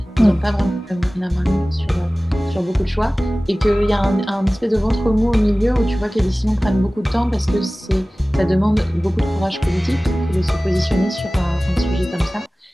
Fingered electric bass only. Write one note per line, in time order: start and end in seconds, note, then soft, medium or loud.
0.17 0.57 C#2 medium
1.31 1.45 C#2 medium
1.46 1.86 D#2 medium
1.90 2.55 E2 medium
2.76 3.16 E1 medium
3.19 3.44 E1 medium
3.62 4.02 F#1 medium
4.76 4.90 E1 medium
4.91 5.31 F#1 medium
5.34 5.99 G#1 medium
6.20 6.60 B1 medium
6.63 6.88 B1 medium
7.06 7.46 C#2 medium
8.19 8.34 C#2 medium
8.35 8.74 D#2 medium
8.78 9.43 E2 medium
9.63 10.03 E2 medium
10.06 10.88 D#2 medium
11.35 11.75 C#2 medium
11.78 12.03 B1 medium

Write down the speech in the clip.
Ils n'ont mm. pas vraiment la main libre sur, sur beaucoup de choix. Et qu'il y a un, espèce de ventre mou au milieu où tu vois que les décisions prennent beaucoup de temps parce que ça demande beaucoup de courage politique que de se positionner sur un sujet comme ça